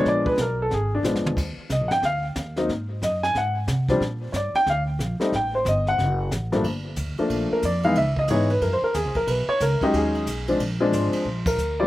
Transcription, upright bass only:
X:1
M:4/4
L:1/8
Q:"Swing" 1/4=182
K:Gm
V:1 name="Upright bass" clef=bass
B,,,2 _C,,2 _A,,,2 (3B,,, A,,, F,,, | E,, z (3C,, B,,, G,,, D,,2 E,,2 | _A,,2 _G,,2 A,,2 C,2 | B,,2 G,, z D,,2 B,,, z |
A,,,2 G,,,2 ^F,,,2 A,,,2 | G,,,2 D,, z B,,, z F,,2 | _D,,2 _A,,2 _G,, z (3E,, D,, B,,, | =B,,, z ^C,, z ^D,,2 B,,,2 |
B,,,2 _A,,, z B,,,2 D,,2 |]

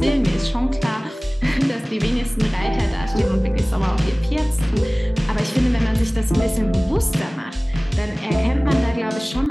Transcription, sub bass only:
X:1
M:4/4
L:1/16
Q:"Swing 16ths" 1/4=76
K:Am
V:1 name="Sub bass" clef=bass
E,,,4 z2 E,,,2 z2 D,,,2 E,,,4 | A,,,6 A,,,2 A,,,2 E,,, z A,,,4 | F,,,4 z2 F,,,2 z2 C,,2 C,, z2 F,,, |]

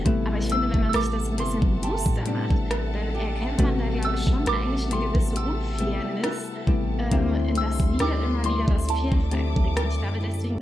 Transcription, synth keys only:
X:1
M:4/4
L:1/8
Q:"Swing 16ths" 1/4=68
K:Ador
V:1 name="Synth keys"
[C,G,A,B,E]3 [C,G,A,B,E]2 [C,G,A,B,D]3 | [C,G,A,B,F]3 [C,G,A,B,E]2 [C,G,A,B,E]2 [C,G,A,B,E] | [D,F,G,A,CE]3 [D,G,A,CE]2 [D,A,CEG]3 |]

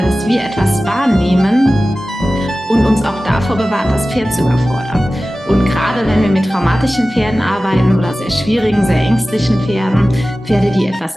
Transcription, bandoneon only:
X:1
M:4/4
L:1/16
Q:1/4=109
K:Bm
V:1 name="Bandoneon"
^g2 =g4 ^e4 g2 ^g2 =c' b- | b2 a4 d2 e f e4 f a- | a2 g2 f2 e d3 e2 f2 a g- | g2 f4 B2 c d d2 e2 f g- |
g3 d3 B2 c2 f2 g2 b ^a |]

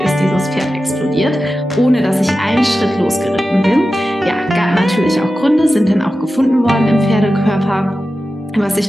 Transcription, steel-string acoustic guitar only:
X:1
M:4/4
L:1/8
Q:"Swing 16ths" 1/4=109
K:Gm
V:1 name="Steel-string acoustic guitar"
[D,CDA] C D A D C D A | G,, B, D G D B, D G | F, C E2 E C E B | [G,,D,G,B,DG]8 |]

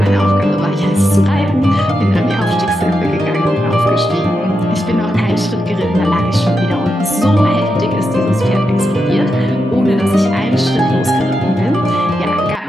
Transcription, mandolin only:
X:1
M:4/4
L:1/16
Q:1/4=115
K:Bbmix
V:1 name="Mandolin"
=B d2 c B4 z4 d e f2- | f g a2 a f f2 e d c2 d e2 f- | f12 B c d2- | d f g3 f2 e d2 B4 c2 |
=B d2 c B4 z4 d e f2- | f g a2 a f f3 d d2 c d e2 |]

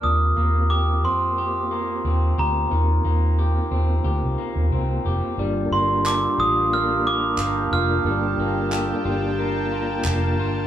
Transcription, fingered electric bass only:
X:1
M:4/4
L:1/16
Q:"Swing 16ths" 1/4=90
K:Gm
V:1 name="Fingered electric bass" clef=bass
E,,2 E,,4 F,,6 E,,2 D,,2 | E,,2 E,,4 E,,2 D,, C,, z E,, C,,2 F,,, z | G,,,2 G,,,4 A,,,6 G,,,2 F,,,2 | G,,,2 G,,,4 G,,,6 F,,,2 G,,,2 |]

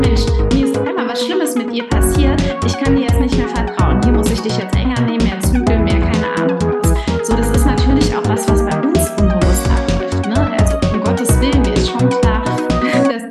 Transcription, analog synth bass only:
X:1
M:4/4
L:1/16
Q:1/4=128
K:F#mix
V:1 name="Analog synth bass" clef=bass
z G,,, z G,,, G,,, z G,, z8 z | F,,, F,,, z F,,, F,,, z F,, z F,,, z F,, z F,,, z A,,, z | B,,, B,,, z B,,, B,,, z B,, z B,,, z B,, z B,,, z D,, z | E,, E,, z E,, E,, z E, z E,, z E, z E,, z G,,,2- |
G,,, G,,, z G,,, G,,, z G,, z D,, z D, z D,, z E,,, z | F,,, z F,,, z F,,, z F,, z F,,, z F,, z F,,, z F,, z | B,,, z B,,, z B,,, z B,, z B,,, z B,, z B,,, z B,, z |]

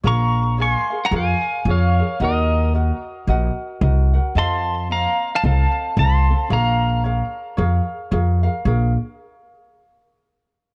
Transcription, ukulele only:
X:1
M:4/4
L:1/8
Q:"Swing" 1/4=111
K:Bbm
V:1 name="Ukulele"
[ABdf]2 [ABdf] [ABf] [ABdf]2 [ABdf] [ABf] | [GBeg]2 [GBeg]2 [GBeg]2 [GBeg] [GBg] | [C=Aef]2 [Cef]2 [CAef]2 [CAef] [CAf] | [ABdf]2 [ABdf]2 [ABdf]2 [ABdf] [ABf] |
[ABdf] z6 z |]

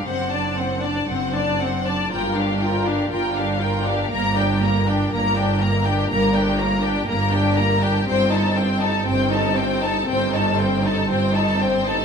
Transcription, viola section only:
X:1
M:4/4
L:1/16
Q:1/4=60
K:Gdor
V:1 name="Viola section"
C D C D C D C D F D F D F D F D | [K:Gm] B, D B, D B, D B, D B, D B, D B, D B, D | C E C E C E C E C E C E C E C E |]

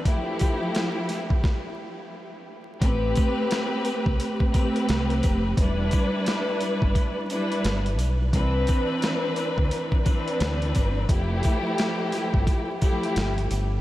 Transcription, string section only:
X:1
M:4/4
L:1/8
Q:"Swing 16ths" 1/4=87
K:Am
V:1 name="String section"
[F,A,EG]4- [F,A,EG] z3 | [A,CGB]4- [A,CGB] [A,CGB]3 | [G,DEB]4- [G,DEB] [G,DEB]2 z | [E,CDB]4- [E,CDB] [E,CDB]3 |
[F,A,EG]4- [F,A,EG] [F,A,EG]2 z |]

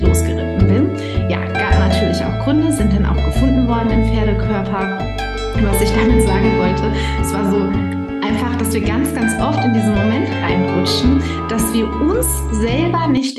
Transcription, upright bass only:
X:1
M:4/4
L:1/8
Q:"Swing" 1/4=109
K:Amix
V:1 name="Upright bass" clef=bass
E,,2 G,,2 F,,2 E,,2 | A,,,2 C,,2 B,,,2 A,,,2 | E,,, z G,,,2 A,,,2 B,,,2 | C,,2 E,,2 F,, z =F,,2 |
E,,2 A,,2 G,,2 F,,2 | E,,2 D,,2 C,,2 B,,,2 |]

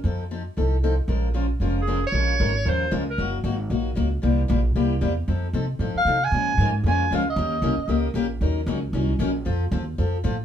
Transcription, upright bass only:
X:1
M:4/4
L:1/8
Q:"Swing" 1/4=230
K:Bbm
V:1 name="Upright bass" clef=bass
F,,4 C,,4 | B,,,4 F,,,4 | B,,,2 A,,,2 E,,2 D,,2 | G,,,2 A,,,2 B,,,2 D,,2 |
C,,2 B,,,2 C,,2 =E,,2 | F,,2 C,2 =A,, z C,2 | B,,2 A,,2 F,,2 D,,2 | E,,2 C,, z D,,2 B,,,2 |
E,,2 D,,2 C,,2 B,,,2 | F,,2 E,,2 F,,2 =A,,2 |]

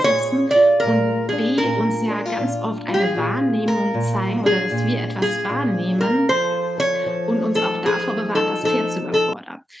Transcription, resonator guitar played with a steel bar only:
X:1
M:4/4
L:1/8
Q:"Swing" 1/4=77
K:Bbmix
V:1 name="Resonator guitar played with a steel bar"
_d =d B A B2 z A- | A B2 A2 A2 B | c _d2 =A _A =A A A |]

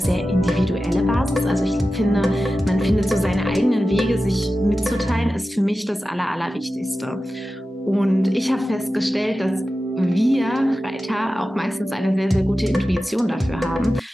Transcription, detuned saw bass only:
X:1
M:4/4
L:1/16
Q:"Swing 16ths" 1/4=137
K:Clyd
V:1 name="Detuned saw bass" clef=bass
E,,,3 B,,,12- B,,,- | B,,,3 B,,,8- B,,,3 E,,,2 | z3 B,,,8- B,,, B,,,2 E,,2 | z16 |
z16 | z16 | z16 | C,,6 z4 G,,,4 C,,2 |]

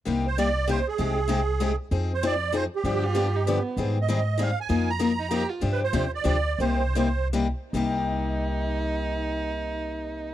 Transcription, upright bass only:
X:1
M:3/4
L:1/8
Q:"Swing" 1/4=194
K:Cm
V:1 name="Upright bass" clef=bass
C,,6 | C,,6 | F,,6 | G,,6 |
A,,6 | F,,6 | G,,2 E,,2 D,,2 | C,,6 |
C,,6- | C,,6 |]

